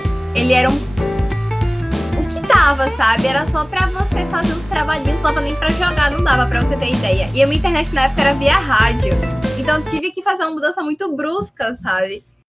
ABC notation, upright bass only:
X:1
M:4/4
L:1/16
Q:"Swing 16ths" 1/4=96
K:Ddor
V:1 name="Upright bass" clef=bass
E,,4 G,,,4 A,,,4 ^D,,3 z | D,,4 B,,,4 A,,,4 ^G,,,3 z | G,,,4 _B,,,4 C,,2 E,,2 A,,,4 | F,,,4 A,,,4 C,,2 B,,,2 ^G,,,3 z |]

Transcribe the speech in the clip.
Ele era um. O que dava, sabe? Era só pra você fazer uns trabalhinhos, não dava nem pra jogar, não dava pra você ter ideia. E a minha internet na época era via rádio. Então tive que fazer uma mudança muito brusca, sabe?